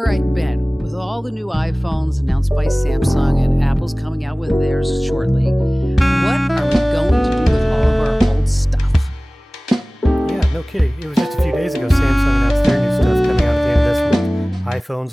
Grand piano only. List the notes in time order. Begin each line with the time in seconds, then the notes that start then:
0.03 A3 C#4
0.08 D4 F#4
2.51 A4 D5
2.66 F#4 B4
2.88 E4 A4
3.00 A3 C4 D#4
3.06 G4
4.47 A#3 C#4
4.51 E4 F#4
4.88 C#4 F#4
5.08 E4 A#4
5.45 F#4 C#5
5.59 E4 A#4
5.82 C#4 F#4
7.09 A3 C#4 D4 F#4
10.03 A3 C4 D#4 G4
11.17 F4 B4 A5
11.38 G4 C5
11.53 D#4 A4 D5
11.74 C4 F4
12.99 A3 B3 D4 F#4
14.10 A3 B3 D4 E4